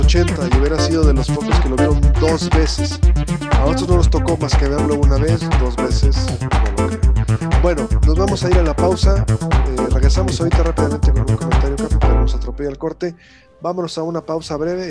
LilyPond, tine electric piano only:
\new Staff \with { instrumentName = "Tine electric piano" } { \time 4/4 \key a \minor \tempo 4 = 120 r4. <f' a' c'' d''>8 r4. <f' a' c'' d''>8 | r1 | r4. <c' e' g' a'>8 r4. <c' e' g' a'>8 | r4. <c' e' g' a'>8 r2 |
r4. <c' e' g' a'>8 r4. <c' e' g' a'>8 | r4. <c' e' g' a'>8 r2 | <c' e' g' a'>8 r2. r8 | }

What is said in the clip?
80 y hubiera sido de los pocos que lo vieron dos veces. A otros no nos tocó más que verlo una vez, dos veces, no lo creo. Bueno, nos vamos a ir a la pausa. Eh, regresamos ahorita rápidamente con un comentario, Capi, pero nos atropella el corte. Vámonos a una pausa breve.